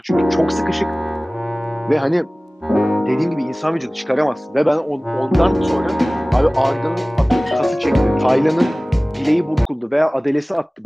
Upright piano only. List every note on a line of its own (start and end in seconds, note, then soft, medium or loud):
0.09 2.68 F#3 medium
0.09 2.68 C#4 medium
0.09 2.69 D#4 medium
0.14 2.70 F4 medium
0.14 2.71 A#4 medium
2.69 5.28 G#3 medium
2.69 5.29 C4 medium
2.69 5.30 D#4 medium
2.75 5.31 F#4 medium
2.75 2.83 G#4 medium
2.83 5.35 A#4 medium
5.31 7.90 F#3 medium
5.31 7.25 C#4 medium
5.31 7.26 D#4 medium
5.36 7.27 F4 medium
5.36 7.28 A#4 medium
7.30 7.50 A#4 medium
7.30 7.50 F#5 medium
7.51 7.62 F#4 medium
7.51 7.62 D#5 medium
7.62 7.83 F4 medium
7.62 7.82 C#5 medium
7.83 8.15 C#4 soft
7.83 7.97 A#4 medium
7.91 9.65 G#3 medium
7.91 9.65 C4 medium
7.91 9.65 D#4 medium
7.97 9.65 F#4 medium
7.97 9.65 A#4 medium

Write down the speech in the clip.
Çünkü çok sıkışık ve hani dediğim gibi insan vücudu çıkaramazsın. Ve ben ondan sonra abi Arda'nın atıyorum kası çekti. Taylan'ın bileği burkuldu veya adelesi attı.